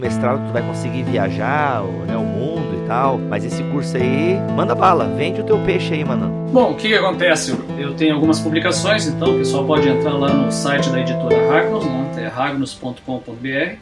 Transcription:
X:1
M:4/4
L:1/8
Q:1/4=59
K:Am
V:1 name="Nylon-string guitar"
A,, E, C E, A, E, C E, | A,, A, C E, A, E, C E, | A,, E, [CG] [E,A] [A,d] [E,c] [CA] [E,c] |]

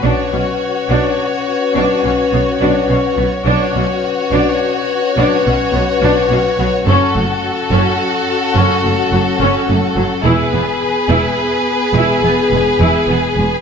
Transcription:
X:1
M:12/8
L:1/8
Q:3/8=71
K:Bdor
V:1 name="Violin section"
c12 | c12 | A12 | B12 |]
V:2 name="Violin section"
F12 | F12 | F12 | G12 |]
V:3 name="French horn section"
[CB]12 | [CB]12 | [CA]12 | [B,G]12 |]
V:4 name="Viola section"
D C z D z2 D C B, D C B, | D C z D z2 D C B, D C B, | C A, z C z2 C A, F, C A, F, | E B, z E z2 E B, G, E B, G, |]
V:5 name="Cello section" clef=bass
B,, B,, z B,, z2 B,, B,, B,, B,, B,, B,, | B,, B,, z B,, z2 B,, B,, B,, B,, B,, B,, | F,, F,, z F,, z2 F,, F,, F,, F,, F,, F,, | E,, E,, z E,, z2 E,, E,, E,, E,, E,, E,, |]
V:6 name="Double bass section" clef=bass
B,,, B,,, z B,,, z2 B,,, B,,, B,,, B,,, B,,, B,,, | B,,, B,,, z B,,, z2 B,,, B,,, B,,, B,,, B,,, B,,, | F,,, F,,, z F,,, z2 F,,, F,,, F,,, F,,, F,,, F,,, | E,,, E,,, z E,,, z2 E,,, E,,, E,,, E,,, E,,, E,,, |]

